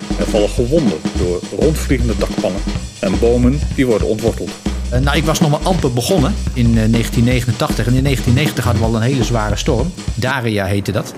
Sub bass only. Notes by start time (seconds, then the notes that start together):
0.10 F#1
0.67 E1
1.15 C#2
1.23 B1
1.62 B1
2.18 F#1
2.57 F#1
2.75 B1
3.14 B1
3.71 A1
4.28 B1
4.66 B1
5.23 F#1
5.61 F#1
5.79 B1
6.18 B1
6.74 F#1
7.13 D2
7.31 F#1
7.70 F#1
8.26 F#2
8.64 F#2
8.84 F#1
9.21 F#1
9.79 E1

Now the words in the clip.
Er vallen gewonden door rondvliegende dakpannen en bomen die worden ontworteld. Uh, nou, ik was nog maar amper begonnen in 1989. En in 1990 hadden we al een hele zware storm. Daria heette dat.